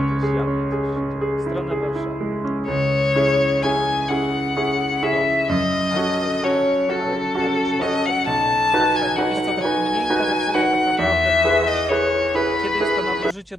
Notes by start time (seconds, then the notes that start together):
Already playing: C#2 C#5
0.00 C#4
0.23 G#4
0.47 C#4
0.72 G#4
0.96 C#4
1.21 G#4
1.46 E4
1.71 G#4
1.95 E4
2.20 G#3
2.44 C#4
2.67 C#2 C#5
3.16 C#4 E4 G#4
3.62 C#4 E4 G#4 G#5
4.09 C#4 E4 G#4 F#5
4.57 C#4 E4 G#4
5.02 C#4 E4 G#4 E5
5.49 F#2 D#5
5.96 C#4 F#4 A4
6.43 C#4 F#4 A4 C#5
6.89 C#4 F#4 A4
7.35 C#4 F#4 A4
7.81 C#4 F#4 A4 D#5
8.06 F#5
8.27 B1 A5
8.73 D#4 F#4 B4
8.95 G#5
9.16 D#4 F#4 B4 F#5
9.63 D#4 F#4 B4 G#5
10.10 D#4 F#4 B4
10.54 D#4 F#4 B4 F#5
10.99 E2 E5
11.45 E4 G#4 B4
11.67 D#5
11.89 E4 G#4 B4 C#5
12.35 E4 G#4 B4
12.80 E4 G#4 B4
13.23 E4 G#4 B4 E5